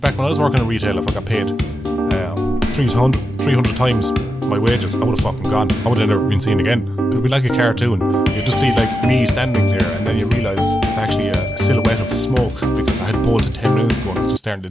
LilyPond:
<<
  \new Staff \with { instrumentName = "Vibraphone" } { \time 4/4 \key g \minor \tempo 4 = 117 r1 | r1 | r1 | r1 |
d''8 g''4 ees''8 d''8 d''4 r8 | d''8 g''4 ees''8 d''8 d''4 r8 | r1 | }
  \new Staff \with { instrumentName = "Tine electric piano" } { \time 4/4 \key g \minor r8 <bes d' g'>16 r8. <bes d' g'>16 r8. <bes d' g'>16 r8. <bes d' g'>16 <bes d' g'>16 | r8 <bes d' fis'>16 r8. <bes d' g'>16 r8. <bes d' g'>16 r8. <bes d' g'>16 <bes d' g'>16 | r8 <c' ees' g'>16 r8. <c' ees' g'>16 r8. <c' ees' g'>16 r8. <c' ees' g'>16 <c' ees' g'>16 | r8 <c' ees' g'>16 r8. <c' ees' g'>16 r8. <c' ees' bes'>16 r8. <c' ees' g'>16 <c' ees' g'>16 |
r8 <bes d' g'>16 r8. <bes d' g'>16 r8. <bes d' g'>16 r8. <bes d' g'>16 r16 | r8 <bes d' a'>16 r8. <bes d' g'>16 r8. <bes d' g'>16 r8. <bes d' g'>16 r16 | r8 <c' ees' g'>16 r8. <c' ees' g'>16 r8. <c' ees' g'>16 r8. <c' ees' g'>16 r16 | }
  \new Staff \with { instrumentName = "Tine electric piano" } { \clef bass \time 4/4 \key g \minor g,4 d,4 g,4 d,4 | g,4 d,4 g,4 d,4 | c4 g,4 c4 g,4 | c4 g,4 c4 g,4 |
r1 | r1 | r1 | }
  \new Staff \with { instrumentName = "FM bass" } { \clef bass \time 4/4 \key g \minor r1 | r1 | r1 | r1 |
g,,8 g,,8. r16 g,,8 g,,8 g,8 g,,8 fis,,8 | g,,8 g,,8. r16 g,,8 g,,8 g,8 g,,8 bes,,8 | c,8 c,8. r16 c,8 c,8 c8 c,8 bes,,8 | }
  \new DrumStaff \with { instrumentName = "Drums" } \drummode { \time 4/4 <hh bd>8 hh8 <hh bd>8 hh8 <hh bd>8 hh8 <hh bd>8 hh8 | <hh bd>8 hh8 <hh bd sn>8 hh8 <hh bd>8 hh8 <hh bd sn>8 hh8 | <hh bd>8 hh8 <hh bd sn>8 hh8 <hh bd>8 hh8 <hh bd sn>8 hh8 | r4 r4 r4 r4 |
<cymc bd>16 hh16 hh16 hh16 <bd sn>16 hh16 hh16 hh16 <hh bd>16 hh16 hh16 hh16 <bd sn>16 hh16 hh16 hh16 | <hh bd>16 hh16 hh16 hh16 <bd sn>16 hh16 hh16 hh16 <hh bd>16 hh16 hh16 hh16 <bd sn>16 hh16 hh16 hh16 | <hh bd>16 hh16 hh16 hh16 <bd sn>16 hh16 hh16 hh16 <hh bd>16 hh16 hh16 hh16 <bd sn>16 hh16 hh16 hh16 | }
>>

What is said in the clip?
Back when I was working in retail, if I got paid, uh, 300, 300 times my wages, I would have fucking gone. I would have never been seen again. It'd be like a cartoon. You'd just see like me standing there and then you realize it's actually a, a silhouette of smoke because I had bolted 10 minutes ago and it's just starting to